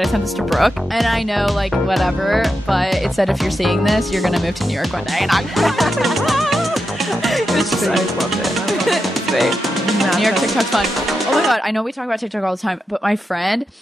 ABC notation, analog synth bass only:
X:1
M:4/4
L:1/16
Q:1/4=125
K:Db
V:1 name="Analog synth bass" clef=bass
G,,,3 F,,, G,,,2 G,,,2 z F,,, z G,,, A,,,2 C,,2 | D,,3 C,, D,,2 D,,2 z C,, z D,, E,,2 A,,,2- | A,,,3 A,,, G,,,2 A,,,2 z A,,, z G,,, A,,,2 =A,,,2 | B,,,3 A,,, B,,,2 B,,,2 z A,,, z B,,, D,,2 F,,,2 |
G,,,3 F,,, G,,,2 G,,,2 z F,,, z G,,, A,,,2 C,,2 | D,,3 C,, D,,2 D,,2 z C,, z D,, E,,2 A,,,2 |]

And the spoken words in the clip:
I sent this to Brooke, and I know, like, whatever, but it said if you're seeing this, you're gonna move to New York one day, and I, I was like, it was just, sweet. I loved it. I love it. it's sweet. New York. TikTok's fun. Oh my god, I know we talk about TikTok all the time, but my friend,